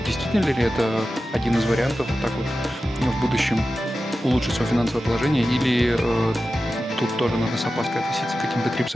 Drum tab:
CC |----------------|x---------------|----------------|----------------|
HH |x---x---x---x---|----x---x---x---|x---x---x---x---|x---x---x---x---|
SD |----o-----o-o---|----o-----o-o---|----o----oo-o---|----o-----o-o---|
BD |o-----o-------o-|------o-------o-|o-----o-------o-|o-----o-------o-|

CC |----------------|----------------|
HH |x---x---x---x---|----------------|
SD |----o-----------|----------------|
BD |o-----o---------|----------------|